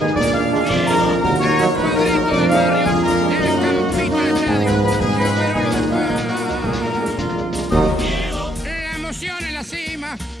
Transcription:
Already playing: D#4 G#4 G#5
0.14 A#2 D4 D5 D6, concert bass drum, snare
0.33 G#3 A#3 D4 F5 F6
0.51 G#3 A#3 D4
0.69 F2 F4 D5 D6, concert bass drum, snare
0.86 G#3 A#3 D4 A#4 A#5
1.06 G#3 A#3 D4, snare
1.21 D#2 F#4 A#4 A#5, concert bass drum, snare, crash
1.39 F#3 A#3 D#4 C#5 C#6
1.58 F#3 A#3 D#4
1.76 A#1 D#4 B4 B5, concert bass drum, snare
1.94 F#3 A#3 D#4 A#4 A#5
2.13 F#3 A#3 D#4, snare
2.30 F2 D4 D5 D6, concert bass drum, snare
2.49 G#3 A#3 D4 F5 F6
2.68 G#3 A#3 D4
2.85 F2 F4 G#4 G#5, concert bass drum, snare
3.02 G#3 A#3 D4 A#4 A#5
3.21 G#3 A#3 D4, snare
3.38 F#2 A#3 D#4 D#5, concert bass drum, snare, crash
3.57 F#3 A#3 D#4 F#4 F#5
3.75 F#3 A#3 D#4
3.93 F#2 F4 F5, concert bass drum, snare
4.11 F#3 A#3 D#4 D#5
4.28 F#3 A#3 D#4, snare
4.47 G#2 B3 G#4 G#5, concert bass drum, snare
4.65 F3 B3 D#4 B4 B5
4.82 F3 B3 D#4 B4 B5
5.00 G#2 G#4 G#5, concert bass drum, snare
5.17 F3 B3 D#4 B4 B5
5.37 F3 B3 D#4, snare
5.54 A#2 D#4 G#4 G#5, concert bass drum, snare, crash
5.72 F#3 A#3 D#4 F#4 F#5
5.90 F#3 A#3 D#4 F4 F5
6.08 A#2 A#3 D#4 D#5, concert bass drum, snare
6.26 F#3 A#3 D#4 F#4 F#5
6.45 F#3 A#3 D#4, snare
6.63 A#2 G#4 G#5, concert bass drum, snare
6.81 G#3 A#3 D4 A#4 A#5
6.99 G#3 A#3 D4
7.17 F2 D4 F4 F5, concert bass drum, snare
7.35 G#3 A#3 D4
7.53 G#3 A#3 D4
7.70 D#2 F#3 A#3 D#4 D#5 D#6, concert bass drum, snare, crash

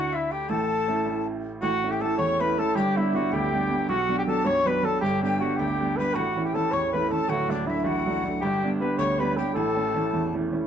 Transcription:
Already playing: D2 D3 D4 E4 F#4 F#5
0.12 E4 E5
0.31 G4 G5
0.49 A1 A2 A4 A5
0.88 A3 C#4 E4
1.06 A3 C#4 E4
1.62 A1 A2 F#4 F#5
1.83 A3 C#4 E4
1.91 G4 G5
2.00 A3 C#4 E4 A4 A5
2.18 E2 C#5 C#6
2.40 A3 C#4 E4 B4 B5
2.57 A3 C#4 E4 A4 A5
2.74 G1 G2 G4 G5
2.96 G3 B3 D4 E4 E5
3.13 G3 B3 D4 F#4 F#5
3.32 D2 G4 G5
3.53 G3 B3 D4
3.70 G3 B3 D4
3.89 B1 B2 F#4 F#5
4.09 F#3 B3 D4
4.18 G4 G5
4.27 F#3 B3 D4 A4 A5
4.45 F#2 C#5 C#6
4.65 F#3 B3 D4 B4 B5
4.83 F#3 B3 D4 A4 A5
5.01 G1 G2 G4 G5
5.21 G3 B3 D4 G4 G5
5.40 G3 B3 D4 F#4 F#5
5.56 D2 G4 G5
5.79 G3 B3 D4
5.97 G3 B3 D4 B4 B5
6.14 A1 A2 F#4 F#5
6.36 E3 A3 C#4
6.45 G4 G5
6.54 E3 A3 C#4 A4 A5
6.71 E2 C#5 C#6
6.92 E3 A3 C#4 B4 B5
7.10 E3 A3 C#4 A4 A5
7.28 D1 D2 F#4 F#5
7.49 F#3 A3 D4 D5
7.66 F#3 A3 D4 E4 E5
7.80 E5
7.84 A1 F#4 F#5
8.01 F#4
8.06 F#3 A3 D4
8.13 F#4
8.23 F#3 A3 D4 F#4
8.41 G1 G2 G4 G5
8.63 G3 B3 D4
8.80 G3 B3 D4 B4
8.98 D2 C#5 C#6
9.19 G3 B3 D4 B4 B5
9.37 G3 B3 D4 G4 G5
9.54 A1 A2 A4 A5
9.76 E3 A3 C#4
9.95 E3 A3 C#4
10.13 E2
10.34 E3 A3 C#4
10.52 E3 A3 C#4

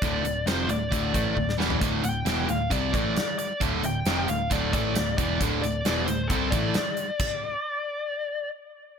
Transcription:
Already playing: D5
0.02 D1 D2 A2 D3, kick, closed hi-hat
0.24 D1 D2 A2, closed hi-hat
0.46 F1 F2 C3 F3 C5, snare, closed hi-hat
0.69 D1 D2 A2 D5, closed hi-hat
0.92 D1 D2 A2 D3, kick, closed hi-hat
1.13 A1 A2 E3 A3, kick, closed hi-hat
1.36 D1 D2 A2, kick
1.49 snare
1.57 E1 E2 B2 E3, snare
1.70 floor tom
1.80 D1 D2 A2 D3, kick, closed hi-hat
2.03 D1 D2 A2 G5, closed hi-hat
2.25 E1 E2 B2 E3, snare, closed hi-hat
2.48 D1 D2 A2 F5, closed hi-hat
2.70 C2 C3 G3 C4 D5, kick, closed hi-hat
2.93 A1 A2 E3 A3 D5, kick, closed hi-hat
3.16 snare, closed hi-hat
3.39 D5, closed hi-hat
3.61 D1 D2 A2 D3, kick, closed hi-hat
3.83 D1 D2 A2 G5, closed hi-hat
4.06 F1 F2 C3 F3, snare, closed hi-hat
4.28 D1 D2 A2 F5, closed hi-hat
4.51 D1 D2 A2 D3 D5, kick, closed hi-hat
4.73 A1 A2 E3 A3 D5, kick, closed hi-hat
4.95 D1 D2 A2, snare, closed hi-hat
5.18 E1 E2 B2 E3 D5, kick, closed hi-hat
5.40 D1 D2 A2 D3, kick, closed hi-hat
5.62 D1 D2 A2 D5, closed hi-hat
5.85 E1 E2 B2 E3, snare, closed hi-hat
6.06 D1 D2 A2 C5, closed hi-hat
6.28 C2 C3 G3 A4, kick, closed hi-hat
6.32 C4
6.51 A1 A2 E3 A3 D5, kick, closed hi-hat
6.74 snare, closed hi-hat
6.97 closed hi-hat
7.19 kick, crash

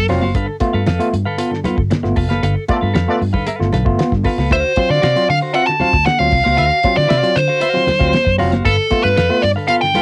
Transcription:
0.08 F1 F#3 C4 F4 F#4 C5 F5, snare, open hi-hat
0.22 F#1 F#4 C5 F5, high conga
0.35 G1 G2 D3 A4 B4 F5, kick, closed hi-hat, muted conga
0.47 muted clean electric guitar stroke
0.60 A3 B3 F4, muted clean electric guitar stroke, muted fingered electric bass stroke, kick, closed hi-hat, muted conga
0.74 G2 B3 F4 A4 B4 F5
0.87 F2 A4 B4 F5, snare, closed hi-hat, high conga
0.99 A3 B3 F4, closed hi-hat
1.13 G2, muted clean electric guitar stroke, closed hi-hat
1.25 G2 D3 A4 B4 F5
1.38 B3 F4 A4 B4 F5, closed hi-hat
1.51 G2 D3, muted clean electric guitar stroke, snare
1.64 B3 F4 A4 B4 F5, muted fingered electric bass stroke, snare, closed hi-hat, muted conga, low conga
1.77 G1, muted clean electric guitar stroke, kick
1.91 G2 D3, muted clean electric guitar stroke, snare, closed hi-hat, high conga
2.03 G1 A3 B3 F4, muted clean electric guitar stroke, snare
2.16 F1 B3 F4 A4 B4 F5, kick, open hi-hat
2.29 F#1 A4 B4 F5, snare, closed hi-hat, high conga
2.43 G1 G2 D3 A4 B4 F5, closed hi-hat, muted conga
2.56 muted clean electric guitar stroke
2.68 A3 B3 F4 A4 B4 D5, muted clean electric guitar stroke, muted fingered electric bass stroke, kick, closed hi-hat, muted conga
2.81 G2 B3 F4 A4 B4 F5
2.94 F2 A4 B4 F5, snare, closed hi-hat, high conga
3.08 A3 B3 F4 A4 B4 D5
3.20 G2, muted clean electric guitar stroke, open hi-hat
3.33 G2 D3 A4 B4 F5, kick, low conga
3.46 A4 B4 F5, closed hi-hat, muted conga
3.60 G1 A3 B3 F4, muted clean electric guitar stroke, snare
3.72 B1 G2 D3 A4 B4 F5, snare, closed hi-hat, muted conga, low conga
3.85 G1 A3 B3 F4, muted clean electric guitar stroke, kick
3.98 B3 F4, muted clean electric guitar stroke, snare, closed hi-hat, high conga
4.11 G2 D3, muted clean electric guitar stroke, kick, snare
4.24 B3 F4 A4 B4 F5, kick, snare, open hi-hat
4.38 C#2 A4 B4 F5, snare, high conga
4.50 D2 D3 F#4 C5 F5, kick, closed hi-hat, muted conga
4.65 muted clean electric guitar stroke
4.76 F#3 C4 F4, muted clean electric guitar stroke, muted fingered electric bass stroke, kick, closed hi-hat, muted conga
4.89 D3 C4 F4 F#4 C5 D5 F5
5.02 C3 F#4 C5 F5, snare, closed hi-hat, high conga
5.16 F#3 C4 F4, closed hi-hat
5.28 D3 F5, muted clean electric guitar stroke, open hi-hat
5.41 D3 F#4 C5 F5
5.54 C4 F4 F#4 C5 F5 F#5, closed hi-hat
5.67 D3 A5, muted clean electric guitar stroke, snare
5.80 C4 F4 F#4 C5 F5, muted fingered electric bass stroke, snare, closed hi-hat, muted conga, low conga
5.93 D2, muted clean electric guitar stroke, kick
6.05 D3 F#5, muted clean electric guitar stroke, snare, closed hi-hat, high conga
6.19 D2 F#3 C4 F4 F5, muted clean electric guitar stroke, snare
6.31 C2 C4 F4, kick, open hi-hat
6.44 C#2 F#4 C5 F5, snare, high conga
6.57 D2 D3 F#4 C5 F5, closed hi-hat, muted conga
6.71 muted clean electric guitar stroke
6.83 F#3 C4 F4, muted clean electric guitar stroke, muted fingered electric bass stroke, kick, closed hi-hat, muted conga
6.96 D3 C4 F4 F#4 C5 D5 F5
7.08 C3 F#4 C5 F5, snare, closed hi-hat, high conga
7.23 F#3 C4 F4, closed hi-hat
7.35 D3 C5, muted clean electric guitar stroke, closed hi-hat
7.48 D3 F#4 C5 F5
7.60 F#4 C5 F5, closed hi-hat, muted conga
7.74 F#3 C4 F4, snare
7.87 D3, muted clean electric guitar stroke, muted fingered electric bass stroke, snare, closed hi-hat, muted conga, low conga
7.99 D2 F#3 C4 F4 F#4 C5 F5, kick
8.12 muted clean electric guitar stroke, snare, closed hi-hat, high conga
8.25 F#2, muted clean electric guitar stroke, kick, snare
8.38 F1 F#3 C4 F4 F#4 C5 F5, snare, open hi-hat
8.51 F#1 F#4 C5 F5, snare, closed hi-hat, high conga
8.65 G1 G2 D3 A4 B4 F5, kick, closed hi-hat, muted conga
8.78 muted clean electric guitar stroke
8.91 A3 B3 F4, muted clean electric guitar stroke, muted fingered electric bass stroke, kick, closed hi-hat, muted conga
9.03 G2 B3 F4 A4 B4 F5
9.16 F2 A4 B4 F5, snare, closed hi-hat, high conga
9.30 A3 B3 F4
9.42 G2 D5, muted clean electric guitar stroke, open hi-hat
9.56 G2 D3 A4 B4 F5
9.68 B3 F4 A4 B4 F5, closed hi-hat, muted conga
9.81 G2 D3 G5, muted clean electric guitar stroke, snare
9.95 B3 F4 A4 B4 F5, muted fingered electric bass stroke, snare, closed hi-hat, muted conga, low conga

